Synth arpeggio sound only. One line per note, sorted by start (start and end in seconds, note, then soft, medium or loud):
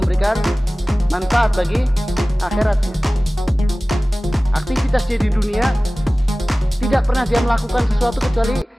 0.14 0.20 F#3 medium
0.35 0.42 G#3 loud
0.46 0.53 F3 medium
0.67 0.74 F#3 medium
0.89 0.96 G#3 loud
1.00 1.07 F3 medium
1.22 1.28 F#3 medium
1.43 1.50 G#3 loud
1.53 1.61 F3 medium
1.75 1.82 F#3 medium
1.97 2.04 G#3 loud
2.08 2.15 F3 medium
2.29 2.36 F#3 medium
2.51 2.58 G#3 loud
2.61 2.69 F3 medium
2.83 2.90 F#3 medium
3.04 3.12 G#3 loud
3.16 3.22 F3 medium
3.37 3.44 F#3 medium
3.59 3.66 G#3 loud
3.69 3.77 F3 medium
3.91 3.98 F#3 medium
4.12 4.20 G#3 loud
4.24 4.30 F3 medium
4.45 4.52 F#3 medium
4.67 4.74 F3 medium
4.77 4.82 F3 loud
4.88 4.97 F3 medium
4.99 5.09 F3 medium
5.20 5.28 G#3 loud
5.32 5.38 F3 medium
5.53 5.60 F#3 medium
5.75 5.81 G#3 loud
5.85 5.92 F3 medium
6.07 6.14 F#3 medium
6.28 6.36 G#3 loud
6.40 6.46 F3 medium
6.61 6.68 F#3 medium
6.83 6.89 G#3 loud
6.93 7.00 F3 medium
7.15 7.22 F#3 medium
7.36 7.44 G#3 loud
7.47 7.54 F3 medium
7.69 7.76 F#3 medium
7.91 7.97 G#3 loud
8.01 8.08 F3 medium
8.23 8.30 F#3 medium
8.44 8.51 G#3 loud
8.55 8.62 F3 medium